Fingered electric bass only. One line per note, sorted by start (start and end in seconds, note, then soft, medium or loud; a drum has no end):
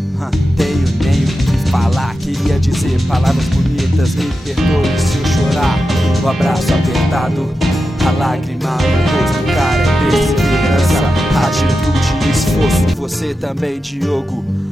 0.33 0.55 F1 medium
0.59 muted fingered electric bass stroke soft
0.74 0.84 F1 medium
1.01 1.11 F1 medium
1.13 1.25 D#2 medium
1.40 1.52 C2 medium
1.65 1.88 F2 medium
2.33 muted fingered electric bass stroke soft
2.46 2.68 F1 medium
2.72 muted fingered electric bass stroke soft
2.86 2.97 F1 medium
3.13 3.24 F1 medium
3.25 3.37 D#2 medium
3.52 3.64 C2 medium
3.79 4.01 F2 medium
4.46 muted fingered electric bass stroke soft
4.58 4.80 F1 medium
4.84 muted fingered electric bass stroke soft
4.98 5.08 F1 medium
5.24 5.35 F1 medium
5.38 5.49 D#2 medium
5.63 5.75 C2 medium
5.90 6.12 F2 medium
6.57 muted fingered electric bass stroke soft
6.69 6.80 F2 medium
6.96 7.06 F2 medium
7.63 7.72 F2 medium
8.01 8.11 F2 medium
8.80 9.02 F1 medium
9.21 9.31 C2 medium
9.48 9.58 F1 medium
9.73 9.95 F1 medium
10.12 10.24 D#2 medium
10.38 10.60 G#1 medium
10.65 10.92 F2 medium
10.91 11.12 F1 loud
11.31 11.41 C2 medium
11.56 11.67 F1 medium
11.83 12.05 F1 medium
12.21 12.33 D#2 medium
12.48 12.69 G#1 loud
12.73 12.94 F2 medium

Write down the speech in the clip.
tenho nem o que falar. Queria dizer palavras bonitas, me perdoe se eu chorar. O abraço apertado. A lágrima no rosto, cara é perseverança, atitude e esforço. Você também, Diogo.